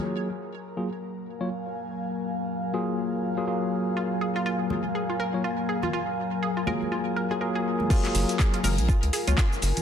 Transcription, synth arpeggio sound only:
X:1
M:4/4
L:1/16
Q:"Swing 16ths" 1/4=122
K:F#
V:1 name="Synth arpeggio sound"
z16 | z16 | E z G E E z3 G E A z E z G E | E z3 G E A z E z A G A G z2 |
E z3 G E A z E z G E E z3 |]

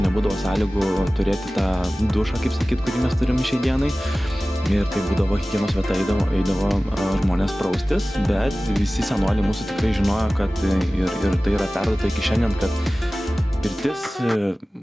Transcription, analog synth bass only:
X:1
M:4/4
L:1/16
Q:"Swing 16ths" 1/4=117
K:Gdor
V:1 name="Analog synth bass" clef=bass
G,,,2 G,,,3 D,, z G,,, z G,,, z2 D,,3 D,,- | D,,2 D,,3 A,,, z D,, z D,, z2 D,,3 D,,- | D,,2 D,,3 A,,, z D,, z D,, z2 D,,, z2 C,, | z2 G,,,3 D,, z G,,, z G,,, z2 G,,,3 G,,,- |
G,,,2 G,,,3 D,, z G,,, z G,,, z2 D,,3 D,,- | D,,2 D,,3 A,,, z D,, z D,, z2 D,,3 D,,- | D,,2 D,,3 A,,, z D,, z D,, z6 |]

